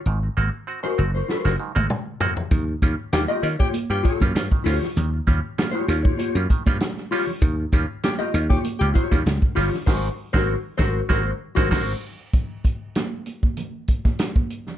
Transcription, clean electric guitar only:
\new Staff \with { instrumentName = "Clean electric guitar" } { \time 4/4 \key ees \mixolydian \tempo 4 = 98 r4 r16 <ges' bes' c''>16 r16 <ges' bes' c''>16 <ges' bes' c''>16 r4. r16 | r4 r16 <f' g' ees''>16 r16 <f' g' des''>16 r8 <f' g' des''>16 r8. <f' g' des''>16 r16 | r4 r16 <f' g' des''>16 r16 <f' g' des''>16 <f' g' des''>16 r4 r16 <f' g' des''>16 r16 | r4 r16 <f' g' ees''>16 r16 <f' g' des''>16 r8 <f' g' des''>16 r8. <f' g' des''>16 r16 |
<ges' bes' c''>8 r16 <ges' bes' c''>8 r16 <ges' bes' c''>8 <ges' bes' c''>8 r16 <ges' bes' c''>16 <ges' bes' c''>8 r8 | r1 | }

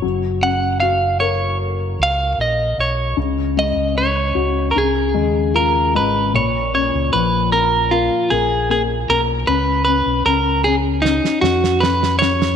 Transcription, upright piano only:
\new Staff \with { instrumentName = "Upright piano" } { \time 4/4 \key ais \phrygian \tempo 4 = 76 fis8 cis'8 fis'8 ais'2 r8 | cis8 gis8 cis'8 fis'8 cis8 gis8 eis'8 gis8 | ais,8 cis'8 eis8 ais8 ais8 ais8 ais8 ais8 | cis'8 cis'8 cis'8 cis'8 cis'8 cis'8 cis'8 cis'8 | }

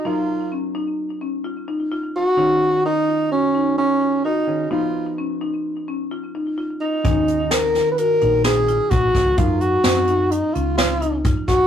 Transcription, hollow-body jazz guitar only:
\new Staff \with { instrumentName = "Hollow-body jazz guitar" } { \time 5/4 \key dis \minor \tempo 4 = 129 <fis eis' ais'>1~ <fis eis' ais'>4 | <dis cis' fis'>1~ <dis cis' fis'>8 <dis cis' gis'>8 | <eis b dis'>1~ <eis b dis'>4 | <dis cis' fis'>1~ <dis cis' fis'>4 |
<fis ais' eis''>1~ <fis ais' eis''>4 | }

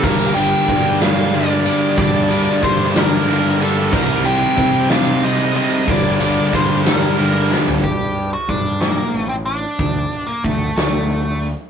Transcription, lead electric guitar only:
\new Staff \with { instrumentName = "Lead electric guitar" } { \time 6/8 \key g \minor \tempo 4. = 61 bes'8 g''4 f''8 d''4 | d''4 c''8 bes'4 a'8 | bes'8 g''4 f''8 ees''8 ees''8 | d''4 c''8 bes'4 r8 |
\key bes \major g'8. fis'16 d'8 bes8. c'16 d'8~ | d'8. bes16 a8 a4 r8 | }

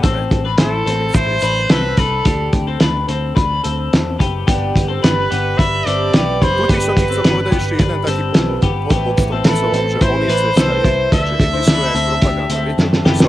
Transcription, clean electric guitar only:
\new Staff \with { instrumentName = "Clean electric guitar" } { \time 4/4 \key g \major \tempo 4 = 108 <c' a'>8. <d' b'>16 <e' c''>8 <c' a'>8 <e' c''>8 <d' b'>8 <c' a'>8 <d' b'>8 | <d' g'>8. <c' a'>16 <d' b'>8 <c' a'>8 <d' b'>8 <c' a'>4 <b g'>8 | <b g'>8. <c' a'>16 <d' b'>8 <b g'>8 <d' b'>8 <c' a'>8 <b g'>8 <d' b'>8 | <b g'>8. <c' a'>16 <d' b'>8 <b g'>8 <d' b'>8 <c' a'>4 <b g'>8 |
<b g'>8. <c' a'>16 <e' b'>8 <c' a'>8 <e' c''>8 <d' b'>8 <c' a'>8 <e' c''>8 | <d' a'>8. <e' c''>16 <d' b'>8 <c' a'>8 <d' g'>8 <c' a'>4 <b g'>8 | }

